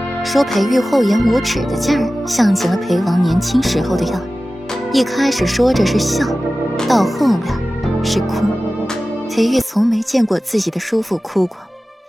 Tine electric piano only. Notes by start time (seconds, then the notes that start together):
Already playing: A3 C4 F4 C5
0.50 A3 C4 F4 C5
1.55 A#2 A#3 F4 A4 C#5
1.63 D5
2.60 A#3 F4 A4 F5
3.64 B2 B3 F4 G4 D5
4.70 A3 F4 G4 F5
4.76 B3
5.74 C3 A#3 E4 G4 C5
6.79 A#3 E4 G4 A4
7.85 A3 D#4 F4 C5
8.90 A3 D#4 F4 D#5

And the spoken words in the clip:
说裴玉厚颜无耻的劲儿，像极了裴王年轻时候的样。一开始说着是笑，到后边是哭。裴玉从没见过自己的叔父哭过。